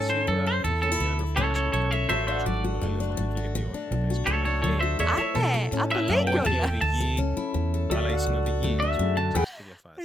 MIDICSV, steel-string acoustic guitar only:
0, 0, Header, 1, 2, 480
1, 0, Start_track
1, 0, Key_signature, 3, "major"
1, 0, Tempo, 363196
1, 839, Time_signature, 4, 2, 24, 8
1, 12481, End_track
2, 0, Start_track
2, 0, Title_t, "Steel-string acoustic guitar"
2, 0, Program_c, 0, 25
2, 0, Note_on_c, 0, 61, 56
2, 0, Note_on_c, 0, 69, 56
2, 116, Note_on_c, 0, 64, 59
2, 360, Note_on_c, 0, 52, 62
2, 596, Note_off_c, 0, 69, 0
2, 613, Note_on_c, 0, 69, 62
2, 792, Note_off_c, 0, 52, 0
2, 810, Note_off_c, 0, 64, 0
2, 811, Note_off_c, 0, 61, 0
2, 851, Note_on_c, 0, 45, 73
2, 863, Note_on_c, 0, 64, 56
2, 1089, Note_off_c, 0, 64, 0
2, 1094, Note_on_c, 0, 61, 57
2, 1210, Note_off_c, 0, 61, 0
2, 1210, Note_on_c, 0, 64, 52
2, 1280, Note_off_c, 0, 45, 0
2, 1324, Note_on_c, 0, 52, 61
2, 1567, Note_off_c, 0, 69, 0
2, 1572, Note_on_c, 0, 69, 64
2, 1755, Note_off_c, 0, 52, 0
2, 1809, Note_on_c, 0, 45, 69
2, 1823, Note_on_c, 0, 61, 58
2, 2041, Note_off_c, 0, 64, 0
2, 2056, Note_on_c, 0, 64, 58
2, 2238, Note_off_c, 0, 45, 0
2, 2294, Note_on_c, 0, 52, 65
2, 2536, Note_off_c, 0, 69, 0
2, 2542, Note_on_c, 0, 69, 62
2, 2720, Note_off_c, 0, 52, 0
2, 2741, Note_off_c, 0, 64, 0
2, 2745, Note_off_c, 0, 61, 0
2, 2766, Note_on_c, 0, 50, 74
2, 2768, Note_off_c, 0, 69, 0
2, 2773, Note_on_c, 0, 66, 61
2, 3012, Note_on_c, 0, 62, 61
2, 3198, Note_off_c, 0, 50, 0
2, 3253, Note_on_c, 0, 54, 68
2, 3488, Note_off_c, 0, 66, 0
2, 3494, Note_on_c, 0, 66, 57
2, 3680, Note_off_c, 0, 54, 0
2, 3720, Note_on_c, 0, 45, 66
2, 3739, Note_on_c, 0, 57, 59
2, 3951, Note_off_c, 0, 62, 0
2, 3967, Note_on_c, 0, 62, 64
2, 4154, Note_off_c, 0, 45, 0
2, 4192, Note_on_c, 0, 54, 72
2, 4438, Note_off_c, 0, 66, 0
2, 4454, Note_on_c, 0, 66, 65
2, 4630, Note_off_c, 0, 54, 0
2, 4657, Note_off_c, 0, 62, 0
2, 4685, Note_off_c, 0, 66, 0
2, 4694, Note_on_c, 0, 50, 82
2, 4705, Note_on_c, 0, 66, 55
2, 4945, Note_on_c, 0, 62, 59
2, 5123, Note_off_c, 0, 50, 0
2, 5178, Note_on_c, 0, 54, 62
2, 5404, Note_off_c, 0, 66, 0
2, 5420, Note_on_c, 0, 66, 63
2, 5603, Note_off_c, 0, 54, 0
2, 5639, Note_on_c, 0, 45, 71
2, 5643, Note_off_c, 0, 57, 0
2, 5649, Note_on_c, 0, 57, 61
2, 5871, Note_off_c, 0, 62, 0
2, 5887, Note_on_c, 0, 62, 54
2, 6074, Note_off_c, 0, 45, 0
2, 6129, Note_on_c, 0, 54, 73
2, 6360, Note_off_c, 0, 66, 0
2, 6376, Note_on_c, 0, 66, 62
2, 6559, Note_off_c, 0, 54, 0
2, 6577, Note_off_c, 0, 62, 0
2, 6594, Note_on_c, 0, 45, 75
2, 6597, Note_off_c, 0, 66, 0
2, 6603, Note_on_c, 0, 69, 64
2, 6836, Note_on_c, 0, 64, 66
2, 7033, Note_off_c, 0, 45, 0
2, 7070, Note_on_c, 0, 52, 68
2, 7315, Note_off_c, 0, 69, 0
2, 7321, Note_on_c, 0, 69, 66
2, 7509, Note_off_c, 0, 52, 0
2, 7558, Note_on_c, 0, 45, 64
2, 7565, Note_off_c, 0, 57, 0
2, 7571, Note_on_c, 0, 61, 63
2, 7788, Note_off_c, 0, 64, 0
2, 7804, Note_on_c, 0, 64, 58
2, 7993, Note_off_c, 0, 45, 0
2, 8032, Note_on_c, 0, 52, 66
2, 8280, Note_off_c, 0, 69, 0
2, 8285, Note_on_c, 0, 69, 62
2, 8470, Note_off_c, 0, 52, 0
2, 8495, Note_off_c, 0, 64, 0
2, 8499, Note_off_c, 0, 61, 0
2, 8520, Note_on_c, 0, 45, 82
2, 8527, Note_off_c, 0, 69, 0
2, 8533, Note_on_c, 0, 69, 71
2, 8768, Note_on_c, 0, 64, 59
2, 8954, Note_off_c, 0, 45, 0
2, 9006, Note_on_c, 0, 52, 63
2, 9252, Note_off_c, 0, 69, 0
2, 9257, Note_on_c, 0, 69, 66
2, 9437, Note_off_c, 0, 52, 0
2, 9478, Note_on_c, 0, 45, 71
2, 9490, Note_on_c, 0, 61, 64
2, 9721, Note_off_c, 0, 64, 0
2, 9737, Note_on_c, 0, 64, 66
2, 9912, Note_off_c, 0, 45, 0
2, 9968, Note_on_c, 0, 52, 68
2, 10209, Note_off_c, 0, 69, 0
2, 10228, Note_on_c, 0, 69, 60
2, 10397, Note_off_c, 0, 52, 0
2, 10417, Note_off_c, 0, 61, 0
2, 10420, Note_off_c, 0, 64, 0
2, 10426, Note_off_c, 0, 69, 0
2, 10455, Note_on_c, 0, 50, 90
2, 10462, Note_on_c, 0, 66, 72
2, 10698, Note_on_c, 0, 62, 61
2, 10880, Note_off_c, 0, 50, 0
2, 10922, Note_on_c, 0, 54, 65
2, 11166, Note_off_c, 0, 66, 0
2, 11182, Note_on_c, 0, 66, 70
2, 11353, Note_off_c, 0, 54, 0
2, 11403, Note_on_c, 0, 45, 65
2, 11419, Note_on_c, 0, 57, 61
2, 11644, Note_off_c, 0, 62, 0
2, 11660, Note_on_c, 0, 62, 57
2, 11833, Note_off_c, 0, 45, 0
2, 11884, Note_on_c, 0, 49, 70
2, 12112, Note_off_c, 0, 49, 0
2, 12117, Note_on_c, 0, 50, 65
2, 12340, Note_off_c, 0, 62, 0
2, 12358, Note_off_c, 0, 50, 0
2, 12359, Note_on_c, 0, 52, 86
2, 12365, Note_off_c, 0, 66, 0
2, 12368, Note_off_c, 0, 57, 0
2, 12371, Note_on_c, 0, 68, 79
2, 12481, Note_off_c, 0, 52, 0
2, 12481, Note_off_c, 0, 68, 0
2, 12481, End_track
0, 0, End_of_file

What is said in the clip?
σίγουρα είχε μια αναφορά σχετικά με το γεγονός ότι είναι μεγάλη οθόνη και γιατί όχι να παίζει και κανένα game. Α, ναι, α, το λέει κιόλας. οδηγεί αλλά η συνοδηγή, ας πούμε, ξέρεις τι διαφάση.